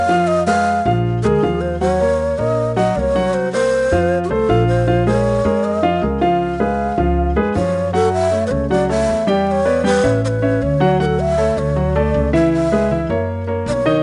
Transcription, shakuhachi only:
0.00 0.29 F5 loud
0.28 0.46 D#5 loud
0.47 0.93 F5 loud
1.23 1.28 A4 medium
1.27 1.62 G#4 medium
1.61 1.80 C5 medium
1.80 2.40 C#5 loud
2.38 2.76 D#5 medium
2.76 2.97 D#5 medium
2.95 3.01 D5 medium
3.00 3.35 C#5 medium
3.33 3.52 C5 loud
3.53 4.19 C5 loud
4.24 4.31 F#4 medium
4.29 4.67 A4 medium
4.68 5.04 C5 medium
5.06 5.66 C#5 loud
5.64 6.02 D#5 medium
6.21 7.32 F5 medium
7.56 7.91 C#5 loud
7.94 8.12 A4 loud
8.13 8.44 E5 loud
8.47 8.53 B4 medium
8.51 8.70 C#5 medium
8.70 8.88 D5 medium
8.90 9.30 E5 medium
9.28 9.47 D5 medium
9.47 9.53 D5 medium
9.52 9.85 C#5 loud
9.86 10.21 B4 loud
10.25 10.64 B4 medium
10.25 10.29 C5 medium
10.62 11.00 C#5 medium
11.01 11.07 A#4 medium
11.06 11.21 A4 medium
11.20 11.60 E5 loud
11.58 11.97 C#5 medium
11.96 12.34 D5 medium
12.34 12.52 E5 medium
12.53 13.25 E5 medium
13.68 13.74 D5 medium
13.73 14.02 C#5 loud

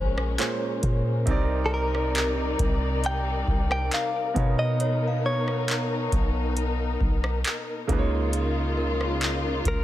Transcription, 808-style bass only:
0.00 0.37 A#1 loud
0.83 1.25 A#2 loud
1.27 2.55 C2 loud
2.59 3.44 C2 loud
3.48 3.90 C2 loud
4.36 6.08 B2 loud
6.12 6.97 B1 loud
7.01 7.43 B1 loud
7.89 9.62 C#2 loud
9.66 9.83 C#2 loud

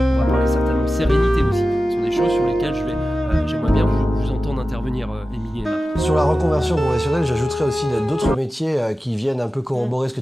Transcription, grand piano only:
0.21 3.65 A#3 medium
0.21 3.65 C4 soft
0.27 2.15 D#4 medium
0.27 3.69 G4 medium
0.34 2.17 A#4 medium
2.16 3.68 D#4 soft
2.16 3.69 F4 soft
2.16 3.69 A#4 soft
2.16 3.70 C5 soft
3.63 8.21 A3 soft
3.63 8.23 C4 soft
3.69 5.94 D#4 soft
3.69 5.95 F#4 soft
3.75 8.20 G#3 soft
5.95 8.23 D#4 soft
5.95 8.24 F#4 soft
5.95 8.25 C5 soft
8.22 8.35 G#3 soft
8.22 8.35 C#4 soft
8.22 8.35 D#4 soft
8.22 8.35 F4 soft
8.27 8.35 C5 soft

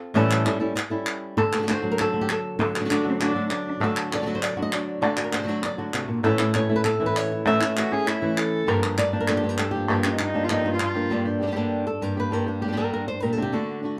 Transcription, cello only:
2.90 3.12 D4 medium
3.10 3.19 C4 medium
3.20 3.49 D4 medium
3.51 3.72 D4 medium
7.77 7.93 F#4 medium
7.92 8.08 G#4 medium
8.07 8.39 E4 medium
8.38 8.60 A4 medium
10.05 10.12 D4 medium
10.12 10.19 D#4 medium
10.20 10.45 D#4 medium
10.43 10.53 F4 medium
10.51 10.72 D#4 medium
10.73 10.80 F4 medium
10.82 11.09 F4 medium

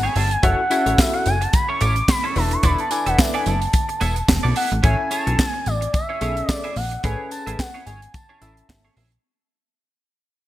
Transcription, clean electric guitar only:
0.03 0.14 C#4 medium
0.03 0.15 E4 medium
0.03 0.15 G#4 medium
0.03 0.16 C#5 medium
0.15 0.29 C#4 medium
0.15 0.29 E4 medium
0.15 0.29 G#4 medium
0.15 0.30 E5 medium
0.31 muted clean electric guitar stroke medium
0.43 0.60 C#4 medium
0.43 0.58 E4 loud
0.43 0.57 A4 loud
0.43 0.57 C#5 loud
0.58 muted clean electric guitar stroke soft
0.71 0.84 C#4 medium
0.71 0.84 E4 medium
0.71 0.84 A4 medium
0.71 0.85 C#5 medium
0.86 0.97 C#4 medium
0.86 0.97 E4 medium
0.86 0.97 A4 medium
0.86 0.97 C#5 medium
1.14 muted clean electric guitar stroke medium
1.41 muted clean electric guitar stroke medium
1.53 muted clean electric guitar stroke soft
1.69 1.79 C#4 medium
1.69 1.80 E4 medium
1.69 1.79 A4 medium
1.69 1.79 C#5 medium
1.81 1.98 C#4 loud
1.81 1.96 E4 loud
1.81 1.95 A4 loud
1.81 1.95 C#5 loud
1.96 muted clean electric guitar stroke soft
2.08 muted clean electric guitar stroke soft
2.24 2.36 C#4 medium
2.24 2.35 E4 medium
2.24 2.35 A4 medium
2.24 2.36 E5 medium
2.36 muted clean electric guitar stroke soft
2.51 muted clean electric guitar stroke soft
2.63 2.89 B3 medium
2.63 2.89 E4 medium
2.63 2.89 A4 loud
2.63 2.90 D5 loud
2.91 muted clean electric guitar stroke soft
3.06 3.18 B3 medium
3.06 3.17 E4 medium
3.06 3.17 A4 medium
3.06 3.17 E5 medium
3.19 muted clean electric guitar stroke soft
3.34 3.45 B3 medium
3.34 3.45 E4 loud
3.34 3.45 A4 medium
3.34 3.46 D5 loud
3.46 3.59 B3 medium
3.46 3.60 E4 medium
3.46 3.60 A4 medium
3.46 3.60 D5 medium
3.61 muted clean electric guitar stroke soft
3.73 muted clean electric guitar stroke soft
3.89 muted clean electric guitar stroke soft
4.01 4.18 B3 medium
4.01 4.15 E4 loud
4.01 4.15 A4 loud
4.01 4.16 E5 loud
4.16 muted clean electric guitar stroke soft
4.28 muted clean electric guitar stroke soft
4.43 4.54 B3 medium
4.43 4.55 E4 medium
4.43 4.55 A4 medium
4.43 4.56 D5 medium
4.55 4.69 B3 medium
4.55 4.69 E4 medium
4.55 4.70 A4 medium
4.55 4.70 E5 medium
4.71 muted clean electric guitar stroke soft
4.83 5.00 C#4 medium
4.83 4.98 E4 loud
4.83 4.98 G#4 medium
4.83 4.97 C#5 loud
4.98 muted clean electric guitar stroke soft
5.10 5.24 C#4 medium
5.10 5.25 E4 medium
5.10 5.25 G#4 medium
5.10 5.25 C#5 medium
5.26 5.37 C#4 soft
5.26 5.37 E4 medium
5.26 5.37 G#4 medium
5.26 5.37 C#5 medium
5.38 muted clean electric guitar stroke soft
5.53 muted clean electric guitar stroke soft
5.81 muted clean electric guitar stroke soft
5.93 muted clean electric guitar stroke soft
6.09 6.19 C#4 soft
6.09 6.20 E4 medium
6.09 6.20 G#4 medium
6.09 6.20 C#5 medium
6.21 6.38 C#4 medium
6.21 6.36 E4 medium
6.21 6.36 G#4 medium
6.21 6.35 C#5 medium
6.49 muted clean electric guitar stroke soft
6.64 6.75 C#4 medium
6.64 6.75 E4 medium
6.64 6.76 G#4 medium
6.64 6.77 E5 medium
6.76 muted clean electric guitar stroke soft
6.92 muted clean electric guitar stroke soft
7.04 7.29 C#4 medium
7.04 7.30 E4 medium
7.04 7.30 G#4 medium
7.04 7.30 C#5 medium
7.31 muted clean electric guitar stroke soft
7.46 7.58 C#4 medium
7.46 7.58 E4 medium
7.46 7.57 G#4 medium
7.46 7.57 E5 medium
7.59 muted clean electric guitar stroke soft
7.74 7.85 C#4 medium
7.74 7.86 E4 medium
7.74 7.86 G#4 medium
7.74 7.86 C#5 medium
7.86 8.00 C#4 medium
7.86 8.00 E4 medium
7.86 8.00 G#4 medium
7.86 8.00 C#5 medium
8.02 muted clean electric guitar stroke soft
8.14 muted clean electric guitar stroke soft
8.29 8.40 C#4 medium
8.29 8.40 E4 medium
8.29 8.41 G#4 medium
8.29 8.42 C#5 medium
8.41 8.55 C#4 medium
8.41 8.55 E4 medium
8.41 8.55 G#4 medium
8.41 8.55 E5 medium
8.69 muted clean electric guitar stroke soft
8.85 8.95 C#4 medium
8.85 8.95 E4 medium
8.85 8.96 G#4 medium
8.85 8.97 C#5 medium
8.96 9.10 C#4 medium
8.96 9.10 E4 medium
8.96 9.10 G#4 medium
8.96 9.10 E5 medium
9.12 muted clean electric guitar stroke soft

